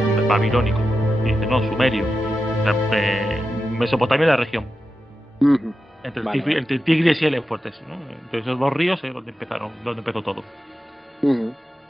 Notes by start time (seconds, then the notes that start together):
Already playing: A1 A2 C4 D4 G4 A#4 C5 D5
0.00 A2
0.50 A1 A2 E4 A4 C5, taiko
1.02 A2 C5
1.27 taiko
1.53 A2
2.03 A3, taiko
2.54 A2
3.05 A2
3.30 taiko
3.57 A3
4.08 A2
4.58 A1 A2 D4 G4 A#4, taiko
5.10 A2
5.35 taiko
5.60 A2 F5
6.12 A3, taiko
6.62 A2
7.13 A2
7.38 taiko
7.63 A3, taiko low-mid
7.88 taiko mid
8.14 A2, taiko mid
8.39 taiko low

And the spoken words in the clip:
babilónico. Y dice, no, sumerio. O sea, eh, Mesopotamia es la región. Entre, el Vale, Tigri- vale. entre el Tigris y el Éufrates. ¿no? Entre esos dos ríos es donde empezaron, donde empezó todo.